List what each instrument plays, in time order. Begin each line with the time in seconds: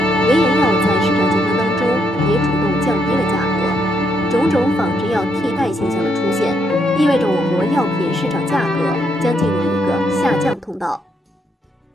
Already playing: felt piano D2 A2 C#4 D4 E4, cello F#3, viola D4, violin A4
0.19 felt piano A2
0.41 felt piano D4
0.63 felt piano A2
0.85 felt piano G2
1.09 felt piano D4
1.30 felt piano A2
1.53 felt piano D4
1.73 felt piano E4
1.96 felt piano A2
2.18 felt piano D2, cello F#3, viola D4, violin A4
2.41 felt piano D4
2.63 felt piano C#4
2.86 felt piano D4
3.08 felt piano A2
3.31 felt piano D4
3.53 felt piano E4
3.76 felt piano A2
4.00 felt piano D4
4.22 felt piano A2
4.46 felt piano G2
4.67 felt piano D4
4.91 felt piano A2
5.14 felt piano D4
5.35 felt piano E4
5.58 felt piano A2
5.80 felt piano A2, cello A3, viola C#4, violin A4
6.03 felt piano C#4
6.24 cello G3, felt piano B3
6.49 felt piano C#4
6.70 felt piano E3, cello F#3, violin C#5
6.93 felt piano C#4
7.14 felt piano D4, violin B4
7.38 felt piano E3
7.60 felt piano C#4, viola E4, violin A4
7.84 felt piano E3
8.05 felt piano D3, viola E4
8.28 felt piano C#4
8.49 cello E3, felt piano E3, violin G4
8.74 felt piano C#4
8.94 felt piano D4, violin A4
9.19 felt piano E3
9.38 felt piano G2, cello G3, viola D4, violin B4
9.63 felt piano D4
9.82 cello F#3, felt piano C#4
10.08 felt piano D4
10.28 felt piano D3, cello E3, viola C#4